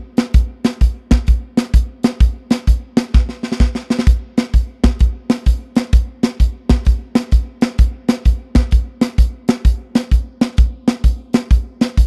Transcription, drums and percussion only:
0.17 snare loud
0.17 closed hi-hat medium
0.34 kick loud
0.34 closed hi-hat medium
0.64 snare medium
0.64 closed hi-hat medium
0.81 kick medium
0.81 closed hi-hat medium
1.11 kick medium
1.11 snare loud
1.11 closed hi-hat medium
1.27 kick medium
1.27 closed hi-hat medium
1.57 snare loud
1.57 closed hi-hat medium
1.74 kick medium
1.74 closed hi-hat medium
2.03 snare loud
2.03 closed hi-hat medium
2.20 kick medium
2.20 closed hi-hat medium
2.51 snare medium
2.51 closed hi-hat medium
2.67 kick medium
2.67 closed hi-hat medium
2.97 snare loud
2.97 closed hi-hat medium
3.14 kick loud
3.14 snare medium
3.29 snare soft
3.43 snare medium
3.52 snare medium
3.60 kick medium
3.60 snare medium
3.75 snare medium
3.90 snare medium
3.99 snare medium
4.07 kick loud
4.07 closed hi-hat medium
4.38 snare medium
4.38 closed hi-hat medium
4.54 kick medium
4.54 closed hi-hat medium
4.84 kick loud
4.84 snare loud
4.84 closed hi-hat medium
4.99 kick loud
4.99 closed hi-hat medium
5.30 snare loud
5.30 closed hi-hat medium
5.46 kick medium
5.46 closed hi-hat medium
5.76 snare loud
5.76 closed hi-hat medium
5.93 kick medium
5.93 closed hi-hat medium
6.23 snare medium
6.23 closed hi-hat medium
6.40 kick medium
6.40 closed hi-hat medium
6.69 kick loud
6.69 snare loud
6.69 closed hi-hat medium
6.85 kick loud
6.85 closed hi-hat medium
7.15 snare loud
7.15 closed hi-hat medium
7.32 kick medium
7.32 closed hi-hat medium
7.61 snare loud
7.61 closed hi-hat medium
7.78 kick loud
7.78 closed hi-hat medium
8.08 snare loud
8.08 closed hi-hat medium
8.25 kick medium
8.25 closed hi-hat medium
8.55 kick loud
8.55 snare loud
8.55 closed hi-hat medium
8.71 kick loud
8.71 closed hi-hat medium
9.01 snare loud
9.01 closed hi-hat medium
9.18 kick medium
9.18 closed hi-hat medium
9.48 snare loud
9.48 closed hi-hat medium
9.65 kick medium
9.65 closed hi-hat medium
9.95 snare loud
9.95 closed hi-hat medium
10.11 kick medium
10.11 closed hi-hat medium
10.41 snare loud
10.41 closed hi-hat medium
10.57 kick loud
10.57 closed hi-hat medium
10.88 snare loud
10.88 closed hi-hat medium
11.04 kick medium
11.04 closed hi-hat medium
11.33 snare loud
11.33 closed hi-hat medium
11.51 kick medium
11.51 closed hi-hat medium
11.81 snare medium
11.81 closed hi-hat medium
11.97 kick medium
11.97 closed hi-hat medium

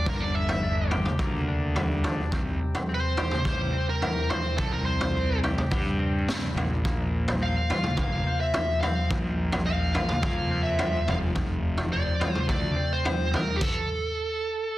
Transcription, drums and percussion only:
0.06 kick loud
0.06 floor tom medium
0.49 floor tom medium
0.91 floor tom medium
1.06 mid tom medium
1.19 kick loud
1.19 floor tom medium
1.76 floor tom medium
2.04 floor tom medium
2.32 kick medium
2.32 floor tom medium
2.75 floor tom medium
3.17 floor tom medium
3.31 mid tom medium
3.45 kick medium
3.45 floor tom medium
4.02 floor tom medium
4.30 floor tom medium
4.58 kick medium
4.58 floor tom medium
5.01 floor tom medium
5.44 floor tom medium
5.58 mid tom medium
5.71 kick loud
5.71 floor tom medium
6.28 snare medium
6.28 floor tom medium
6.28 mid tom medium
6.57 floor tom medium
6.85 kick loud
6.85 floor tom medium
7.28 floor tom medium
7.70 floor tom medium
7.84 mid tom medium
7.97 kick loud
7.97 floor tom medium
8.54 floor tom medium
8.83 floor tom medium
9.11 kick loud
9.11 floor tom medium
9.52 floor tom medium
9.95 floor tom medium
10.09 mid tom medium
10.23 kick loud
10.23 floor tom medium
10.79 floor tom medium
11.08 floor tom medium
11.36 kick medium
11.36 floor tom medium
11.78 floor tom medium
12.21 floor tom medium
12.35 mid tom medium
12.49 kick loud
12.49 floor tom medium
13.05 floor tom medium
13.34 floor tom medium
13.61 kick medium
13.61 crash medium

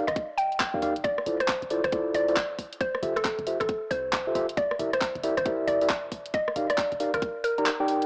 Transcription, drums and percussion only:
0.08 cross-stick medium
0.08 closed hi-hat medium
0.16 kick loud
0.16 closed hi-hat medium
0.38 open hi-hat loud
0.52 closed hi-hat soft
0.60 kick loud
0.60 clap loud
0.82 kick medium
0.82 open hi-hat loud
0.96 closed hi-hat medium
1.04 kick loud
1.04 closed hi-hat medium
1.18 cross-stick medium
1.26 open hi-hat loud
1.40 cross-stick medium
1.40 closed hi-hat medium
1.48 kick loud
1.48 clap loud
1.62 closed hi-hat soft
1.70 open hi-hat loud
1.84 cross-stick medium
1.84 closed hi-hat medium
1.92 kick loud
1.92 closed hi-hat medium
2.14 open hi-hat loud
2.28 open hi-hat medium
2.37 kick loud
2.37 clap loud
2.59 kick medium
2.59 open hi-hat loud
2.73 closed hi-hat medium
2.81 kick loud
2.81 closed hi-hat medium
2.95 cross-stick medium
3.03 open hi-hat loud
3.17 cross-stick medium
3.17 closed hi-hat medium
3.25 kick loud
3.25 clap loud
3.39 closed hi-hat soft
3.47 open hi-hat loud
3.61 cross-stick medium
3.61 closed hi-hat medium
3.69 kick loud
3.69 closed hi-hat medium
3.91 open hi-hat loud
4.13 kick loud
4.13 clap loud
4.35 kick medium
4.35 open hi-hat loud
4.49 closed hi-hat medium
4.57 kick loud
4.57 closed hi-hat medium
4.71 cross-stick medium
4.79 open hi-hat loud
4.93 cross-stick medium
4.93 closed hi-hat medium
5.01 kick loud
5.01 clap loud
5.15 closed hi-hat soft
5.24 open hi-hat loud
5.37 cross-stick medium
5.37 closed hi-hat medium
5.46 kick loud
5.46 closed hi-hat medium
5.68 open hi-hat loud
5.81 open hi-hat medium
5.90 kick loud
5.90 clap loud
6.12 kick medium
6.12 open hi-hat loud
6.26 closed hi-hat medium
6.34 kick loud
6.34 closed hi-hat medium
6.48 cross-stick medium
6.56 open hi-hat loud
6.70 cross-stick medium
6.70 closed hi-hat medium
6.78 kick loud
6.78 clap loud
6.92 closed hi-hat soft
7.00 open hi-hat loud
7.14 cross-stick medium
7.14 closed hi-hat medium
7.22 kick loud
7.22 closed hi-hat medium
7.44 open hi-hat loud
7.58 closed hi-hat soft
7.66 clap loud
7.88 open hi-hat loud
8.02 closed hi-hat medium

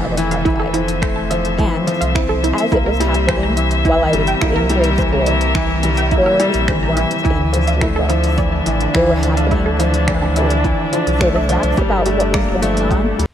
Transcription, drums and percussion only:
0.17 closed hi-hat medium
0.31 closed hi-hat soft
0.46 kick loud
0.46 closed hi-hat soft
0.74 closed hi-hat medium
0.88 closed hi-hat soft
1.02 finger snap medium
1.02 kick loud
1.02 closed hi-hat soft
1.31 closed hi-hat medium
1.45 closed hi-hat soft
1.59 kick loud
1.59 closed hi-hat soft
1.87 closed hi-hat medium
2.02 closed hi-hat soft
2.15 finger snap medium
2.15 kick loud
2.15 closed hi-hat soft
2.44 closed hi-hat medium
2.58 closed hi-hat soft
2.72 kick medium
2.72 closed hi-hat soft
3.01 closed hi-hat medium
3.14 closed hi-hat soft
3.28 finger snap medium
3.28 kick loud
3.28 closed hi-hat soft
3.57 closed hi-hat medium
3.71 closed hi-hat soft
3.85 kick loud
3.85 closed hi-hat soft
4.13 closed hi-hat medium
4.27 closed hi-hat soft
4.42 finger snap medium
4.42 kick loud
4.42 closed hi-hat soft
4.70 closed hi-hat medium
4.84 closed hi-hat soft
4.98 kick loud
4.98 closed hi-hat soft
5.26 closed hi-hat medium
5.41 closed hi-hat soft
5.55 finger snap medium
5.55 kick loud
5.55 closed hi-hat soft
5.83 closed hi-hat medium
5.97 closed hi-hat soft
6.11 kick medium
6.11 closed hi-hat soft
6.40 closed hi-hat medium
6.54 closed hi-hat soft
6.68 finger snap medium
6.68 kick loud
6.68 closed hi-hat soft
6.97 closed hi-hat medium
7.11 closed hi-hat soft
7.25 kick loud
7.25 closed hi-hat soft
7.54 closed hi-hat medium
7.67 closed hi-hat soft
7.81 finger snap medium
7.81 kick loud
7.81 closed hi-hat soft
8.10 closed hi-hat medium
8.24 closed hi-hat soft
8.38 kick medium
8.38 closed hi-hat soft
8.66 closed hi-hat medium
8.80 closed hi-hat soft
8.95 finger snap medium
8.95 kick medium
8.95 closed hi-hat soft
9.23 closed hi-hat medium
9.37 closed hi-hat soft
9.51 kick medium
9.51 closed hi-hat soft
9.80 closed hi-hat medium
9.94 closed hi-hat soft
10.08 finger snap medium
10.08 kick loud
10.08 closed hi-hat soft
10.36 closed hi-hat medium
10.50 closed hi-hat soft
10.64 kick medium
10.64 closed hi-hat soft
10.93 closed hi-hat medium
11.07 closed hi-hat soft
11.21 finger snap medium
11.21 kick medium
11.21 closed hi-hat soft
11.49 closed hi-hat medium
11.63 closed hi-hat soft
11.77 kick loud
11.77 closed hi-hat soft
12.06 closed hi-hat medium
12.20 closed hi-hat soft
12.34 finger snap medium
12.34 kick loud
12.34 closed hi-hat soft
12.63 closed hi-hat medium
12.77 closed hi-hat soft
12.91 kick medium
12.91 closed hi-hat soft
13.19 closed hi-hat medium

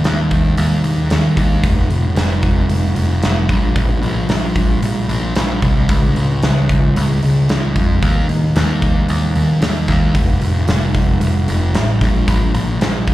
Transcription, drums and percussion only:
0.04 snare loud
0.04 open hi-hat medium
0.31 kick medium
0.31 open hi-hat soft
0.57 open hi-hat medium
0.84 open hi-hat soft
1.10 snare loud
1.10 open hi-hat medium
1.37 kick medium
1.37 open hi-hat soft
1.64 kick medium
1.64 open hi-hat medium
1.90 open hi-hat soft
2.16 snare loud
2.16 open hi-hat medium
2.43 kick medium
2.43 open hi-hat soft
2.69 open hi-hat medium
2.96 open hi-hat soft
3.23 snare loud
3.23 open hi-hat medium
3.49 kick medium
3.49 open hi-hat soft
3.76 kick medium
3.76 open hi-hat medium
4.03 open hi-hat soft
4.29 snare medium
4.29 open hi-hat medium
4.56 kick medium
4.56 open hi-hat soft
4.82 open hi-hat medium
5.09 open hi-hat soft
5.36 snare loud
5.36 open hi-hat medium
5.62 kick medium
5.62 open hi-hat soft
5.89 kick medium
5.89 open hi-hat medium
6.16 open hi-hat soft
6.43 snare loud
6.43 open hi-hat medium
6.69 kick medium
6.69 open hi-hat soft
6.96 open hi-hat medium
7.23 open hi-hat soft
7.49 snare loud
7.49 open hi-hat medium
7.76 kick medium
7.76 open hi-hat soft
8.02 kick medium
8.02 open hi-hat medium
8.29 open hi-hat soft
8.56 snare loud
8.56 open hi-hat medium
8.82 kick medium
8.82 open hi-hat soft
9.09 open hi-hat medium
9.36 open hi-hat soft
9.62 snare loud
9.62 open hi-hat medium
9.88 kick medium
9.88 snare soft
9.88 open hi-hat soft
10.15 kick medium
10.15 open hi-hat medium
10.42 open hi-hat medium
10.68 snare loud
10.68 open hi-hat medium
10.95 kick medium
10.95 open hi-hat soft
11.21 open hi-hat medium
11.48 open hi-hat medium
11.75 snare loud
11.75 open hi-hat medium
12.01 kick medium
12.01 snare soft
12.01 open hi-hat soft
12.28 kick loud
12.28 open hi-hat medium
12.55 open hi-hat soft
12.81 snare loud
12.81 open hi-hat medium
13.08 kick medium
13.08 open hi-hat soft

